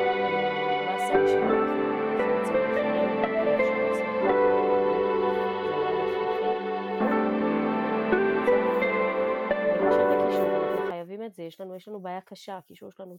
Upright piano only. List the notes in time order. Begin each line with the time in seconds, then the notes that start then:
Already playing: G3 D4 F#4 A4 B4
1.10 G3 D4 F#5
1.14 A4 B4
1.42 A2 A3
1.46 C4 D4
1.51 G4 A4
4.21 G3 D4
4.27 F#4 A4
4.33 B4
7.00 A2 A3
7.05 C4 D4
7.09 G4 A4
9.79 G3 D4
9.85 F#4 A4
9.90 B4